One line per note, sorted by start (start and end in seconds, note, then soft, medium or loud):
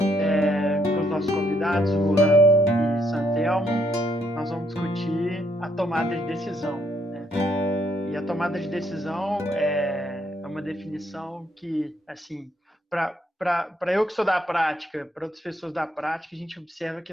0.00 1.71 G2 medium
0.00 2.66 G3 medium
0.00 2.66 B3 soft
0.00 1.27 G4 medium
0.00 0.41 A4 medium
0.42 0.84 D4 soft
0.85 2.66 D3 medium
0.85 2.18 F#4 medium
1.28 2.17 G4 medium
1.72 2.18 G2 medium
2.17 2.66 A2 medium
2.17 7.32 D5 medium
2.67 7.24 A#2 medium
3.16 3.66 D4 soft
3.67 5.94 A#3 soft
3.67 3.94 D4 soft
3.94 4.20 F4 soft
4.21 5.96 F4 soft
4.76 7.23 F3 soft
5.95 7.23 A#3 soft
5.95 7.23 F4 soft
6.63 7.23 D4 soft
7.31 11.15 G2 soft
7.31 11.18 G3 soft
7.31 9.39 B3 soft
7.37 9.45 D4 soft
7.37 9.26 G5 soft
9.40 13.24 B4 medium
9.46 13.30 D5 medium
9.52 13.36 G5 soft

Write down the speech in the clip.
é, com os nossos convidados, Juan e Santelmo, nós vamos discutir a tomada de decisão. Né? E a tomada de decisão é, é uma definição que, assim, para eu que sou da prática, para outras pessoas da prática, a gente observa que